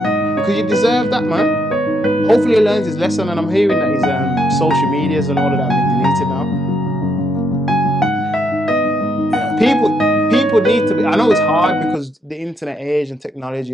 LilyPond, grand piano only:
\new Staff \with { instrumentName = "Grand piano" } { \time 6/8 \key gis \minor \tempo 4. = 60 dis''8 cis''8 b'4 dis''8 cis''8 | b'2 r8 dis''8 | fis''8 gis''8 ais''4 fis''8 gis''8 | ais''2 r8 gis''8 |
fis''8 e''8 dis''4 fis''8 gis''8 | dis''8 cis''8 b'4 dis''8 fis''8 | }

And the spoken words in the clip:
Because you deserve that, man. Hopefully he learns his lesson and I'm hearing that his um social medias and all of that have been deleted now. Yeah. People people need to be I know it's hard because the internet age and technology